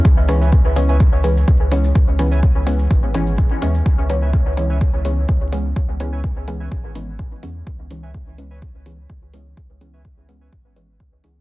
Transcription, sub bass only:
\new Staff \with { instrumentName = "Sub bass" } { \clef bass \time 4/4 \key cis \minor \tempo 4 = 126 cis,2. cis,4 | cis,2 gis,,4 r8 dis,8 | cis,2. cis,4 | cis,2 gis,,4 r8 e,8 |
cis,2. cis,4 | cis,2 gis,,4 cis,8 cis,8 | }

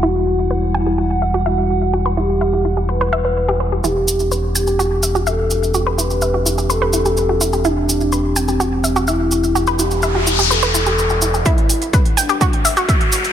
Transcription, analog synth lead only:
\new Staff \with { instrumentName = "Analog synth lead" } { \time 4/4 \key e \minor \tempo 4 = 126 fis'4. e'4. fis'4~ | fis'8 g'4. b'2 | g'4. g'4. a'4~ | a'8 b'4. a'2 |
d'4. c'4. e'4~ | e'8 g'4. a'2 | e'4. d'4. fis'4 | }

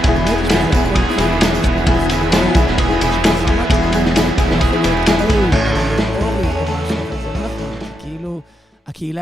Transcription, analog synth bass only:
\new Staff \with { instrumentName = "Analog synth bass" } { \clef bass \time 4/4 \key a \major \tempo 4 = 132 e,,4. e,,16 e,,16 e,,16 r16 e,,4 e,,8 | e,,4. b,,16 e,,16 e,,8 e,,4. | e,,4. e,,16 e,,16 e,,16 r16 e,,4 gis,,8 | a,,8 a,,4 a,,8 e,4. a,,8 |
a,,4. a,,8 a,,4. fis,,8 | }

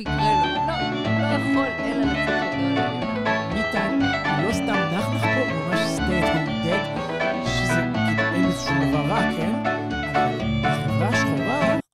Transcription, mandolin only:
\new Staff \with { instrumentName = "Mandolin" } { \time 4/4 \key d \major \tempo 4 = 244 r1 | r1 | r4 <a fis' d'' fis''>8 r4. <a fis' d'' fis''>8 r8 | r4 <a e' cis'' a''>8 r4. <a e' cis'' a''>8 r8 |
r4 <b g' d'' a''>8 r4. <b g' d'' a''>8 r8 | r4 <a e' cis'' a''>8 r4. <a e' cis'' a''>8 r8 | r4 <a e' d'' a''>8 r4. <a e' d'' a''>8 r8 | r4 <b e' b' g''>8 r4. <b e' b' g''>8 r8 |
r4 <a e' cis'' a''>8 r4. <a e' cis'' a''>8 r8 | r4 <a fis' d'' fis''>8 r4. <a fis' d'' fis''>8 r8 | r4 <a fis' d'' fis''>8 r4. <a fis' d'' fis''>8 r8 | r4 <a e' cis'' a''>8 r4. <a e' cis'' a''>8 r8 | }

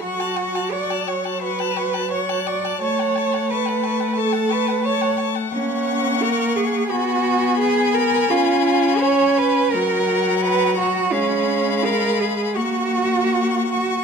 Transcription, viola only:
\new Staff \with { instrumentName = "Viola" } { \time 4/4 \key fis \minor \tempo 4 = 86 fis1 | a1 | \key fis \major ais2 b2 | cis'2 fis2 |
gis2 ais2 | }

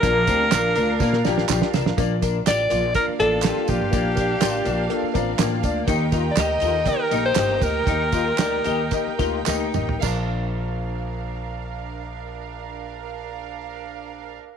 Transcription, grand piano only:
<<
  \new Staff \with { instrumentName = "Grand piano" } { \time 4/4 \key bes \major \tempo 4 = 121 <d' f' bes'>8 <d' f' g'>8 <d' f' bes'>8 <d' f' bes'>8 <d' f' bes'>8 <d' f' g'>8 <d' f' g'>8 <d' f' bes'>8 | <bes d' f' d''>8 <bes d' f' bes'>8 <bes d' f' d''>8 <bes d' f' d''>8 <bes d' f' d''>8 <bes d' f' d''>8 <bes d' f' g'>8 <bes d' f' d''>8 | <bes d' f' d''>8 <bes d' f' d''>8 <bes d' f' d''>8 <bes d' f' d''>8 <bes d' f' a'>8 <bes d' f' d'' bes''>8 <bes d' f' d'' g''>8 <bes d' f' d'' f''>8 | <bes ees' g' ees''>8 <bes ees' g' ees''>8 <bes ees' g' ees''>8 <bes ees' g' a'>8 <bes ees' g' ees''>8 <bes ees' g' ees''>8 <bes ees' g' ees''>8 <bes ees' g' ees''>8 |
<bes ees' g' ees''>8 <bes ees' g' ees''>8 <bes ees' g' d''>8 <bes ees' g' ees''>8 <bes ees' g' ees''>8 <bes ees' g' bes'>8 <bes ees' g' ees''>8 <bes ees' g' ees''>8 | <bes d' f' d''>1~ | <bes d' f' d''>1 | }
  \new Staff \with { instrumentName = "Grand piano" } { \clef bass \time 4/4 \key bes \major bes,4. r2 r8 | bes,4. r2 r8 | bes,4. r2 r8 | ees4. r2 r8 |
ees4. r2 r8 | bes,,1~ | bes,,1 | }
>>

